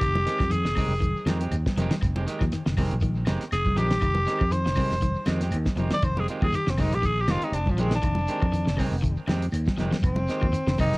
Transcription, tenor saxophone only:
Already playing: G4
0.52 G#4
3.53 G#4
3.78 G4
4.53 C5
5.94 D5
6.05 C5
6.20 G#4
6.29 F4
6.44 G#4
6.56 G4
6.70 C4
6.81 D#4
6.95 G4
7.06 G#4
7.22 G4
7.31 F4
7.44 D#4
7.55 D4
7.71 F3
7.81 G#3
7.96 D4
10.05 C4
10.80 D#4

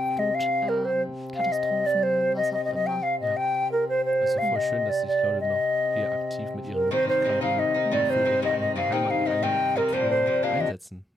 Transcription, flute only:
Already playing: G5
0.19 D#5
0.35 F5
0.69 A#4
0.85 C5
1.36 F5
1.52 D#5
1.86 D5
2.03 C5
2.36 D#5
2.53 D#5
2.65 D#5
2.74 D#5
2.87 G5
3.03 F5
3.20 D#5
3.37 G5
3.72 A#4
3.89 C5
4.05 C5
4.38 F5
4.56 D#5
4.89 D5
5.07 D5
5.40 D#5
6.74 A#4
6.92 C5
7.09 C5
7.42 F5
7.59 D#5
7.93 D5
8.10 C5
8.44 D#5
8.60 D#5
8.76 F5
8.93 G5
9.10 F5
9.27 D#5
9.43 G5
9.77 A#4
9.93 C5
10.10 C5
10.44 F5
10.61 D#5

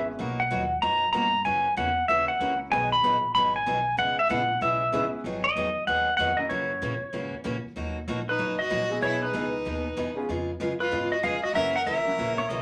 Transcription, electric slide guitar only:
0.40 F#5
0.82 A#5
1.13 A#5
1.45 G#5
1.77 F#5
2.08 E5
2.28 F#5
2.72 G#5
2.92 B5
3.35 B5
3.56 G#5
3.99 F#5
4.19 E5
4.31 F#5
4.62 E5
5.44 D#5
5.87 F#5
6.17 F#5
6.37 D#5
6.49 C#5
8.29 B4
8.59 D#5
9.03 C#5
9.22 B4
10.80 B4
11.12 D#5
11.24 F5
11.44 D#5
11.55 E5
11.76 F#5
11.87 E5

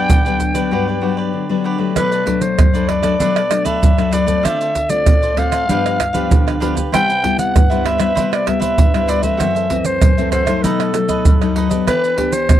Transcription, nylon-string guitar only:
Already playing: F#3 B3 D4
0.09 D3
0.25 F#3 B3 D4
0.54 F#3 B3 D4
0.71 G2
1.01 F#3 B3 D4
1.33 D3
1.49 F#3 B3 D4
1.78 F#3 A3 D4
1.95 B2
2.26 F#3 A3 D4
2.58 F#2
2.74 F#3 A3 D4
3.02 F#3 A3 D4
3.19 B2 F#3 A3 D4
3.49 F#3 A3 D4
3.81 F#2
3.98 F#3 A3 D4
4.27 A3 C4 F4
4.44 D3
4.89 A3 C4 F4
5.07 A2
5.37 A3 C4 F4
5.69 G2 F3 B3 D4
6.14 F3 B3 D4
6.30 D3
6.61 F3 B3 D4
6.92 C3 G3 B3 E4
7.23 G3 B3 E4
7.55 G2
7.70 G3 B3 E4
7.99 G3 B3 E4
8.17 C3 G3 B3 E4
8.47 G3 B3 E4
8.78 G2
8.94 G3 B3 E4
9.23 E3 A3 C4
9.40 F#2
9.70 E3 A3 C4
10.01 F#2
10.18 E3 A3 C4
10.47 F#3 A3 D#4
10.63 B2
10.94 F#3 A3 D#4
11.26 F#2
11.42 F#3 A3 D#4
11.70 B3 D4 G4
11.88 E3
12.17 B3 D4 G4
12.50 B2

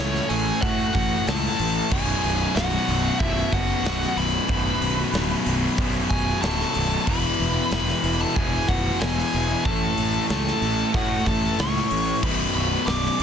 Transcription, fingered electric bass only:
0.00 C#2
0.30 A1
0.63 A2
0.95 A1
1.28 C#2
1.60 A1
1.91 B0
2.24 B0
2.55 B0
2.88 B0
3.20 B0
3.52 F#1
3.83 B0
4.17 B0
4.49 B0
4.81 B0
5.13 D1
5.46 B0
5.78 B1
6.10 B0
6.43 D1
6.76 B0
7.07 E1
7.40 E1
7.72 E1
8.03 E1
8.37 E1
8.68 B0
9.02 E1
9.34 E1
9.65 A1
9.98 A1
10.30 C#2
10.62 A1
10.94 A2
11.26 A1
11.59 C#2
11.92 A1
12.23 B0
12.55 B0
12.87 B0
13.20 B0

